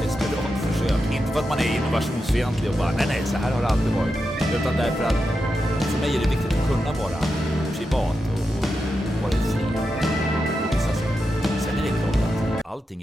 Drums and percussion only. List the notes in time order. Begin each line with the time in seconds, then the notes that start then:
0.19 snare, open hi-hat
0.63 open hi-hat
0.89 kick, open hi-hat
1.33 open hi-hat
1.59 snare, open hi-hat
2.02 open hi-hat
2.29 kick, open hi-hat
2.52 snare
2.73 open hi-hat
2.99 snare, open hi-hat
3.43 open hi-hat
3.69 kick, open hi-hat
4.14 open hi-hat
4.40 snare, open hi-hat
4.84 open hi-hat
5.10 kick, open hi-hat
5.55 open hi-hat
5.80 snare, open hi-hat
6.04 snare
6.24 kick, open hi-hat
6.51 kick, open hi-hat
6.95 open hi-hat
7.21 snare, open hi-hat
7.65 open hi-hat
7.91 kick, open hi-hat
8.36 open hi-hat
8.62 snare, open hi-hat
9.06 open hi-hat
9.32 kick, open hi-hat
9.76 open hi-hat
10.01 snare, open hi-hat
10.46 open hi-hat
10.72 kick, open hi-hat
10.96 snare
11.17 open hi-hat
11.43 snare, open hi-hat
11.67 snare
11.87 open hi-hat
12.14 kick, open hi-hat
12.58 open hi-hat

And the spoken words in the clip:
desperat försök. Inte för att man är innovationsfientlig och bara nej, nej, så här har det alltid varit. Utan därför att eh, för mig är det viktigt att kunna vara privat och, och vara i fred på vissa sätt. Sen är det klart att allting